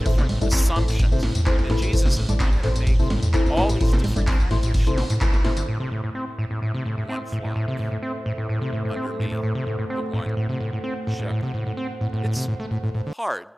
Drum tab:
RD |x---x---x---x---|x---x---x---x---|x---x---x---x---|----------------|
HH |x-oxx-oxx-ox--ox|x-oxx-oxx-ox--ox|x-oxx-oxx-oxx-ox|----------------|
TB |xx-xxx-xxx-xxx-x|xx-xxx-xxx-xxx-x|xx-xxx-xxx-xxx-x|----------------|
CP |-x--x-------x---|----x-x-----x---|-x--x-------x---|----------------|
SD |-o--------o--oo-|-o--------o--oo-|-o----o---o--oo-|----------------|
CG |--OO------------|---O------O-----|--OO------------|----------------|
BD |o--oo---o---o---|o---o---o---o---|o--oo---o---o---|----------------|

RD |----------------|----------------|----------------|
HH |----------------|----------------|----------------|
TB |----------------|----------------|----------------|
CP |----------------|----------------|----------------|
SD |----------------|----------------|----------------|
CG |----------------|----------------|----------------|
BD |----------------|----------------|----------------|